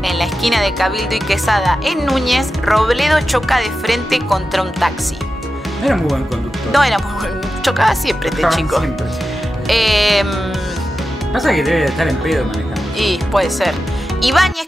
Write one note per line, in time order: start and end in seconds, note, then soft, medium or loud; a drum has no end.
0.00 3.39 C#3 medium
0.00 1.62 F#3 medium
0.00 1.61 B3 medium
0.00 3.40 D#4 medium
0.10 0.16 C#4 medium
0.10 0.27 C#4 medium
0.10 0.27 D#4 medium
0.10 0.27 F#4 medium
0.10 0.33 A#4 medium
0.10 0.27 B4 medium
0.10 closed hi-hat medium
0.10 mid tom medium
0.21 0.29 B1 loud
0.21 0.28 D#4 medium
0.32 0.48 B1 loud
0.32 0.49 C#4 medium
0.32 0.49 D#4 medium
0.32 0.49 F#4 medium
0.32 0.66 G#4 medium
0.32 0.49 A#4 medium
0.32 0.39 B4 medium
0.32 snare loud
0.32 closed hi-hat medium
0.43 0.50 C#5 medium
0.54 0.70 B1 loud
0.54 0.61 D#3 medium
0.54 0.71 C#4 medium
0.54 0.71 D#4 medium
0.54 0.71 F#4 medium
0.54 0.71 B4 medium
0.54 kick loud
0.54 closed hi-hat medium
0.54 cowbell medium
0.66 0.72 B3 medium
0.66 1.17 A#4 medium
0.77 0.92 B1 loud
0.77 0.83 C#4 loud
0.77 0.94 C#4 medium
0.77 0.94 D#4 medium
0.77 0.94 F#4 medium
0.77 0.94 B4 medium
0.77 closed hi-hat medium
0.88 0.94 D#4 medium
0.99 1.14 B1 loud
0.99 1.16 C#4 loud
0.99 1.16 D#4 medium
0.99 1.16 F#4 medium
0.99 1.16 B4 loud
0.99 1.05 B4 medium
0.99 closed hi-hat medium
1.10 1.17 C#5 medium
1.21 1.37 C#2 loud
1.21 1.28 D#3 medium
1.21 1.38 C#4 loud
1.21 1.38 D#4 medium
1.21 1.38 F#4 medium
1.21 1.38 B4 loud
1.21 1.43 B4 loud
1.21 snare loud
1.21 closed hi-hat medium
1.32 1.39 B3 medium
1.32 mid tom loud
1.43 1.59 B1 medium
1.43 1.50 C#4 medium
1.43 1.60 C#4 medium
1.43 1.60 D#4 medium
1.43 1.60 F#4 medium
1.43 1.60 B4 medium
1.43 2.95 C#5 loud
1.43 closed hi-hat medium
1.54 1.61 D#4 medium
1.65 1.81 C#2 loud
1.65 3.41 E3 medium
1.65 1.72 E3 loud
1.65 3.41 G#3 medium
1.65 1.82 C#4 loud
1.65 1.82 D#4 medium
1.65 1.82 E4 medium
1.65 1.82 G#4 loud
1.65 kick loud
1.65 closed hi-hat medium
1.76 1.83 C#4 medium
1.87 2.05 C#4 medium
1.87 1.94 D#4 medium
1.87 2.05 D#4 medium
1.87 2.05 E4 medium
1.87 2.05 G#4 medium
1.87 closed hi-hat medium
1.99 2.07 C#2 loud
1.99 2.05 E4 medium
2.10 2.25 C#2 loud
2.10 2.27 C#4 loud
2.10 2.27 D#4 medium
2.10 2.27 E4 medium
2.10 2.27 G#4 loud
2.10 2.17 C#5 medium
2.10 snare loud
2.10 closed hi-hat medium
2.21 2.28 D#5 medium
2.32 2.48 C#2 loud
2.32 2.39 E3 medium
2.32 2.49 C#4 medium
2.32 2.49 D#4 medium
2.32 2.49 E4 medium
2.32 2.49 G#4 loud
2.32 closed hi-hat medium
2.32 cowbell medium
2.43 2.50 C#4 medium
2.54 2.70 C#2 loud
2.54 2.71 C#4 medium
2.54 2.61 D#4 loud
2.54 2.71 D#4 medium
2.54 2.71 E4 medium
2.54 2.71 G#4 loud
2.54 kick medium
2.54 closed hi-hat medium
2.65 2.72 E4 medium
2.65 mid tom medium
2.76 2.92 C#2 loud
2.76 2.94 C#4 loud
2.76 2.94 D#4 loud
2.76 2.94 E4 loud
2.76 2.94 G#4 loud
2.76 2.83 C#5 medium
2.76 kick loud
2.76 closed hi-hat medium
2.87 2.94 D#5 medium
2.99 3.14 D#2 medium
2.99 3.05 E3 medium
2.99 3.16 C#4 loud
2.99 3.16 D#4 loud
2.99 3.16 E4 loud
2.99 3.16 G#4 loud
2.99 snare loud
2.99 closed hi-hat medium
3.10 3.16 C#4 medium
3.10 mid tom loud
3.21 3.37 C#2 medium
3.21 3.38 C#4 medium
3.21 3.28 D#4 medium
3.21 3.38 D#4 medium
3.21 3.38 E4 medium
3.21 3.38 G#4 loud
3.21 kick medium
3.21 closed hi-hat medium
3.32 3.39 E4 medium
3.32 mid tom medium
3.43 3.59 D#2 loud
3.43 8.72 C#3 medium
3.43 3.50 F#3 medium
3.43 5.19 F#3 medium
3.43 3.60 A#3 loud
3.43 5.19 A#3 medium
3.43 3.60 C#4 medium
3.43 5.19 D#4 medium
3.43 3.60 D#4 medium
3.43 3.86 F#4 medium
3.43 3.60 F#4 loud
3.43 kick loud
3.43 closed hi-hat medium
3.54 3.61 C#4 medium
3.65 3.81 D#2 loud
3.65 3.82 A#3 medium
3.65 3.82 C#4 medium
3.65 3.72 D#4 medium
3.65 3.82 D#4 medium
3.65 3.82 F#4 medium
3.65 closed hi-hat medium
3.76 3.83 F#4 medium
3.87 4.03 D#2 loud
3.87 4.05 A#3 loud
3.87 4.05 C#4 medium
3.87 4.05 D#4 medium
3.87 4.21 F#4 medium
3.87 4.05 G#4 loud
3.87 3.94 C#5 medium
3.87 snare loud
3.87 closed hi-hat medium
4.10 4.25 D#3 loud
4.10 4.16 F#3 medium
4.10 4.27 A#3 medium
4.10 4.27 C#4 medium
4.10 4.27 D#4 medium
4.10 4.27 F#4 medium
4.10 closed hi-hat medium
4.21 4.27 C#4 medium
4.21 4.32 G#4 medium
4.21 mid tom medium
4.32 4.48 D#2 loud
4.32 4.49 A#3 medium
4.32 4.49 C#4 medium
4.32 4.39 D#4 medium
4.32 4.49 D#4 medium
4.32 4.49 F#4 medium
4.32 5.21 A#4 medium
4.32 kick medium
4.32 closed hi-hat medium
4.43 4.50 F#4 medium
4.54 4.70 D#2 loud
4.54 4.71 A#3 medium
4.54 4.71 C#4 medium
4.54 4.71 D#4 medium
4.54 4.71 F#4 medium
4.54 4.61 C#5 medium
4.54 closed hi-hat medium
4.65 4.72 D#5 medium
4.76 4.92 D#2 loud
4.76 4.83 F#3 medium
4.76 4.93 A#3 medium
4.76 4.93 C#4 medium
4.76 4.94 D#4 medium
4.76 4.94 F#4 loud
4.76 snare loud
4.76 closed hi-hat medium
4.87 4.94 C#4 medium
4.99 5.14 D#2 loud
4.99 5.16 A#3 medium
4.99 5.16 C#4 medium
4.99 5.05 D#4 medium
4.99 5.16 D#4 medium
4.99 5.16 F#4 loud
4.99 kick medium
4.99 closed hi-hat medium
5.10 5.16 F#4 medium
5.20 5.36 C#2 loud
5.20 6.97 E3 medium
5.20 6.97 G#3 medium
5.20 5.27 G#3 medium
5.20 5.38 G#3 loud
5.20 5.38 C#4 medium
5.20 6.97 E4 medium
5.20 5.38 E4 medium
5.20 5.38 G#4 loud
5.20 6.06 C#5 loud
5.20 kick loud
5.20 closed hi-hat medium
5.32 5.39 C#4 medium
5.43 5.59 C#2 medium
5.43 5.60 G#3 medium
5.43 5.60 C#4 medium
5.43 5.50 E4 medium
5.43 5.60 E4 medium
5.43 5.60 A#4 medium
5.43 closed hi-hat medium
5.54 5.61 G#4 medium
5.65 5.81 C#2 loud
5.65 5.82 G#3 loud
5.65 5.82 C#4 medium
5.65 5.82 E4 medium
5.65 5.82 G#4 loud
5.65 5.72 C#5 medium
5.65 snare loud
5.65 closed hi-hat medium
5.76 5.83 E5 medium
5.87 6.11 C#3 medium
5.87 5.94 G#3 medium
5.87 6.05 G#3 medium
5.87 6.05 C#4 medium
5.87 6.05 E4 medium
5.87 6.05 G#4 loud
5.87 kick medium
5.87 closed hi-hat medium
5.98 6.05 C#4 medium
5.98 mid tom loud
6.10 6.25 C#2 loud
6.10 6.27 G#3 medium
6.10 6.27 C#4 medium
6.10 6.16 E4 medium
6.10 6.27 E4 medium
6.10 6.27 G#4 loud
6.10 kick medium
6.10 closed hi-hat medium
6.21 6.27 G#4 medium
6.32 6.48 C#2 loud
6.32 6.49 G#3 medium
6.32 6.49 C#4 medium
6.32 6.49 E4 medium
6.32 6.49 G#4 loud
6.32 6.39 C#5 medium
6.32 kick medium
6.32 closed hi-hat medium
6.43 6.50 E5 medium
6.54 6.70 C#2 loud
6.54 6.71 G#3 loud
6.54 6.61 G#3 medium
6.54 6.71 C#4 loud
6.54 6.71 E4 loud
6.54 6.71 G#4 loud
6.54 snare loud
6.54 closed hi-hat medium
6.65 6.72 C#4 medium
6.76 6.92 C#2 medium
6.76 6.93 G#3 medium
6.76 6.93 C#4 medium
6.76 6.83 E4 medium
6.76 6.93 E4 medium
6.76 6.93 G#4 loud
6.76 closed hi-hat medium
6.87 6.94 G#4 medium
6.98 7.14 F#1 loud
6.98 8.75 A#2 medium
6.98 7.16 F#3 loud
6.98 8.75 F#3 medium
6.98 7.05 A#3 medium
6.98 7.16 A#3 medium
6.98 7.16 C#4 medium
6.98 7.16 F#4 loud
6.98 10.51 F#4 medium
6.98 7.42 F#4 medium
6.98 kick loud
6.98 closed hi-hat medium
7.10 7.16 C#4 medium
7.21 7.36 F#1 loud
7.21 7.38 F#3 medium
7.21 7.38 A#3 medium
7.21 7.38 C#4 medium
7.21 7.27 F#4 medium
7.21 7.38 F#4 medium
7.21 closed hi-hat medium
7.32 7.39 A#4 medium
7.43 7.59 F#1 loud
7.43 7.60 F#3 loud
7.43 7.60 A#3 medium
7.43 7.60 C#4 medium
7.43 7.60 F#4 loud
7.43 7.74 F#4 medium
7.43 7.50 C#5 medium
7.43 snare loud
7.43 closed hi-hat medium
7.54 7.61 F#5 medium
7.65 7.81 F#2 loud
7.65 7.82 F#3 medium
7.65 7.82 A#3 medium
7.65 7.72 A#3 medium
7.65 7.82 C#4 medium
7.65 7.82 F#4 medium
7.65 closed hi-hat medium
7.76 7.83 C#4 medium
7.76 7.88 G#4 medium
7.76 mid tom medium
7.87 8.03 F#1 loud
7.87 8.05 F#3 medium
7.87 8.04 A#3 medium
7.87 8.05 C#4 medium
7.87 7.94 F#4 loud
7.87 8.05 F#4 medium
7.87 8.10 A#4 medium
7.87 kick medium
7.87 closed hi-hat medium
7.99 8.05 A#4 medium
8.10 8.25 F#1 medium
8.10 8.27 F#3 medium
8.10 8.27 A#3 medium
8.10 8.27 C#4 medium
8.10 8.27 F#4 medium
8.10 8.51 B4 loud
8.10 8.17 C#5 medium
8.10 closed hi-hat medium
8.21 8.28 F#5 medium
8.32 8.48 F#1 loud
8.32 8.49 F#3 medium
8.32 8.49 A#3 medium
8.32 8.39 A#3 medium
8.32 8.49 C#4 medium
8.32 8.49 F#4 loud
8.32 snare loud
8.32 closed hi-hat medium
8.43 8.50 C#4 medium
8.54 8.70 F#1 loud
8.54 8.71 F#3 medium
8.54 8.71 A#3 medium
8.54 8.71 C#4 medium
8.54 8.71 F#4 medium
8.54 8.61 F#4 medium
8.54 8.76 C#5 loud
8.54 kick medium
8.54 closed hi-hat medium
8.65 8.72 A#4 medium
8.76 8.92 B1 loud
8.76 10.52 D#3 medium
8.76 8.93 F#3 loud
8.76 10.52 F#3 medium
8.76 10.52 B3 medium
8.76 8.93 B3 medium
8.76 8.83 B3 medium
8.76 8.93 D#4 medium
8.76 8.93 F#4 loud
8.76 10.06 D#5 loud
8.76 kick loud
8.76 closed hi-hat medium
8.76 swell medium
8.87 8.94 D#4 medium
8.98 9.14 B1 loud
8.98 9.16 F#3 medium
8.98 9.16 B3 medium
8.98 9.16 D#4 medium
8.98 9.05 F#4 medium
8.98 9.16 G#4 medium
8.98 closed hi-hat medium
8.98 mid tom medium
9.10 9.16 B4 medium
9.21 9.36 B1 loud
9.21 9.38 F#3 loud
9.21 9.38 B3 medium
9.21 9.38 D#4 medium
9.21 9.38 G#4 loud
9.21 9.27 D#5 medium
9.21 snare loud
9.21 closed hi-hat medium
9.32 9.39 F#5 medium
9.43 9.67 B2 loud
9.43 9.60 F#3 medium
9.43 9.50 B3 medium
9.43 9.60 B3 medium
9.43 9.60 D#4 medium
9.43 9.60 F#4 loud
9.43 kick medium
9.43 closed hi-hat medium
9.54 9.61 D#4 medium
9.54 mid tom medium
9.65 9.81 B1 loud
9.65 9.82 F#3 medium
9.65 9.82 B3 medium
9.65 9.82 D#4 medium
9.65 9.72 F#4 loud
9.65 9.82 F#4 loud
9.65 kick medium
9.65 closed hi-hat medium
9.76 9.83 B4 medium
9.87 10.03 B1 loud
9.87 10.05 F#3 medium
9.87 10.05 B3 medium
9.87 10.05 D#4 medium
9.87 10.05 G#4 loud
9.87 9.94 D#5 medium
9.87 kick medium
9.87 closed hi-hat medium
9.99 10.05 F#5 medium
10.10 10.25 B1 loud
10.10 10.27 F#3 loud
10.10 10.16 B3 medium
10.10 10.27 B3 loud
10.10 10.27 D#4 loud
10.10 10.27 F#4 loud
10.10 snare loud
10.10 closed hi-hat medium
10.21 10.28 D#4 medium
10.21 mid tom loud
10.32 10.48 B1 loud
10.32 10.49 F#3 medium
10.32 10.49 B3 medium
10.32 10.49 D#4 medium
10.32 10.39 F#4 medium
10.32 10.49 F#4 loud
10.32 closed hi-hat medium
10.43 10.50 B4 medium
10.54 10.70 C#2 loud
10.54 14.06 C#3 medium
10.54 14.06 G#3 medium
10.54 10.71 G#3 loud
10.54 14.06 B3 medium
10.54 10.61 B3 loud
10.54 10.71 B3 medium
10.54 10.71 C#4 medium
10.54 14.06 E4 medium
10.54 10.71 E4 medium
10.54 10.71 G#4 loud
10.54 10.75 B4 loud
10.54 kick loud
10.54 closed hi-hat medium
10.54 crash loud
10.65 10.72 C#4 medium
10.76 10.93 G#3 medium
10.76 10.93 B3 medium
10.76 10.93 C#4 medium
10.76 10.83 E4 medium
10.76 10.93 E4 medium
10.76 10.93 G#4 medium
10.76 11.00 A#4 loud
10.76 closed hi-hat medium
10.76 mid tom medium
10.87 10.95 C#2 loud
10.87 10.94 B4 medium
10.98 11.14 C#2 loud
10.98 11.16 G#3 medium
10.98 11.16 B3 medium
10.98 11.16 C#4 medium
10.98 11.16 E4 medium
10.98 11.20 G#4 loud
10.98 11.16 B4 medium
10.98 11.05 C#5 medium
10.98 snare loud
10.98 closed hi-hat medium
11.10 11.16 E5 medium
11.21 11.37 C#2 loud
11.21 11.38 G#3 medium
11.21 11.28 B3 medium
11.21 11.38 B3 medium
11.21 11.38 C#4 medium
11.21 11.38 E4 medium
11.21 11.38 G#4 medium
11.21 11.44 G#4 loud
11.21 kick loud
11.21 closed hi-hat medium
11.21 cowbell medium
11.32 11.39 C#4 medium
11.43 11.59 C#2 loud
11.43 11.60 G#3 medium
11.43 11.60 B3 medium
11.43 11.60 C#4 medium
11.43 11.50 E4 loud
11.43 11.60 E4 medium
11.43 11.60 A#4 medium
11.43 11.64 A#4 loud
11.43 closed hi-hat medium
11.54 11.61 B4 medium
11.65 11.89 C#2 loud
11.65 11.82 G#3 loud
11.65 11.82 B3 medium
11.65 11.82 C#4 medium
11.65 11.82 E4 medium
11.65 11.82 G#4 loud
11.65 12.23 G#4 loud
11.65 11.72 C#5 medium
11.65 closed hi-hat medium
11.76 11.83 E5 medium
11.87 12.03 D#2 loud
11.87 12.05 G#3 loud
11.87 11.94 B3 medium
11.87 12.05 B3 medium
11.87 12.05 C#4 medium
11.87 12.05 E4 medium
11.87 12.05 G#4 loud
11.87 snare loud
11.87 closed hi-hat medium
11.99 12.05 C#4 medium
11.99 mid tom loud
12.10 12.25 B1 loud
12.10 12.27 G#3 medium
12.10 12.27 B3 medium
12.10 12.27 C#4 medium
12.10 12.16 E4 medium
12.10 12.27 E4 medium
12.10 12.27 G#4 medium
12.10 closed hi-hat medium
12.21 12.32 F#4 medium
12.21 12.28 B4 medium
12.32 12.48 C#2 loud
12.32 12.49 G#3 loud
12.32 12.49 B3 medium
12.32 12.39 B3 loud
12.32 12.49 C#4 medium
12.32 13.88 E4 medium
12.32 12.49 E4 medium
12.32 12.49 G#4 loud
12.32 kick loud
12.32 closed hi-hat medium
12.43 12.50 C#4 medium
12.54 12.71 G#3 medium
12.54 12.71 B3 medium
12.54 12.71 C#4 medium
12.54 12.71 E4 medium
12.54 12.61 E4 medium
12.54 12.71 G#4 medium
12.54 closed hi-hat medium
12.54 mid tom medium
12.65 12.73 C#2 loud
12.65 12.72 B4 medium
12.76 12.92 C#2 loud
12.76 12.93 G#3 medium
12.76 12.93 B3 medium
12.76 12.93 C#4 medium
12.76 12.93 E4 medium
12.76 12.93 G#4 medium
12.76 12.83 C#5 loud
12.76 snare loud
12.76 closed hi-hat medium
12.87 12.94 E5 medium
12.99 13.14 C#2 loud
12.99 13.16 G#3 medium
12.99 13.05 B3 medium
12.99 13.16 B3 medium
12.99 13.16 C#4 medium
12.99 13.16 E4 medium
12.99 13.16 F#4 loud
12.99 closed hi-hat medium
12.99 cowbell medium
13.09 13.16 C#4 medium
13.21 13.36 C#2 loud
13.21 13.38 G#3 medium
13.21 13.38 B3 medium
13.21 13.38 C#4 medium
13.21 13.27 E4 loud
13.21 13.38 E4 medium
13.21 13.38 G#4 loud
13.21 kick medium
13.21 closed hi-hat medium
13.32 13.39 B4 medium
13.43 13.59 C#2 loud
13.43 13.60 G#3 loud
13.43 13.60 B3 loud
13.43 13.60 C#4 loud
13.43 13.60 E4 loud
13.43 13.60 G#4 loud
13.43 13.50 C#5 medium
13.43 closed hi-hat medium
13.54 13.61 E5 medium
13.65 13.89 D#2 loud
13.65 13.82 G#3 loud
13.65 13.72 B3 medium
13.65 13.82 B3 loud
13.65 13.82 C#4 loud
13.65 13.82 E4 loud
13.65 13.82 G#4 loud
13.65 snare loud
13.65 closed hi-hat medium
13.76 13.83 C#4 medium
13.76 mid tom loud
13.87 14.03 C#2 medium
13.87 14.04 G#3 medium
13.87 14.04 B3 medium
13.87 14.05 C#4 medium
13.87 13.94 E4 medium
13.87 14.05 E4 medium
13.87 14.05 G#4 loud
13.87 kick medium
13.87 closed hi-hat medium
13.98 14.05 B4 medium
14.10 14.25 D#2 loud
14.10 14.52 D#3 medium
14.10 14.52 F#3 medium
14.10 14.27 F#3 loud
14.10 14.16 A#3 loud
14.10 14.27 A#3 medium
14.10 14.52 A#3 medium
14.10 14.27 D#4 medium
14.10 14.52 F#4 medium
14.10 14.27 F#4 medium
14.10 14.33 F#4 loud
14.10 14.27 A#4 loud
14.10 kick loud
14.10 closed hi-hat medium
14.21 14.27 D#4 medium
14.32 14.49 F#3 medium
14.32 14.49 A#3 medium
14.32 14.49 D#4 medium
14.32 14.39 F#4 medium
14.32 14.49 F#4 medium
14.32 14.52 G#4 loud
14.32 14.49 A#4 medium
14.32 closed hi-hat medium
14.32 mid tom medium
14.43 14.51 D#2 loud
14.43 14.50 A#4 medium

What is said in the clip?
en la esquina de Cabildo y Quesada en Núñez, Robledo choca de frente contra un taxi. No era muy buen conductor. No era muy buen, chocaba siempre este Chocaban chico. siempre. Eh, Pasa que debe de estar en pedo manejando y puede ser. Ibáñez,